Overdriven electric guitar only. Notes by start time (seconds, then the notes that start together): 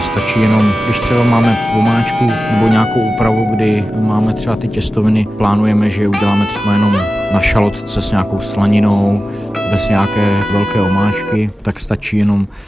Already playing: G#4 B4
0.17 B4 D5
0.59 B4 D5
1.02 B4 D5
1.44 D#5 G5
1.86 D#5 G5
2.28 D#5 G5
2.71 F#5
6.14 A4
6.56 B4
6.99 E5
9.56 E5
9.99 B4
10.42 B4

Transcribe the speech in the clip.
Stačí jenom, když třeba máme pomáčku nebo nějakou úpravu, kdy máme třeba ty těstoviny, plánujeme, že uděláme třeba jenom na šalotce s nějakou slaninou, bez nějaké velké omáčky, tak stačí jenom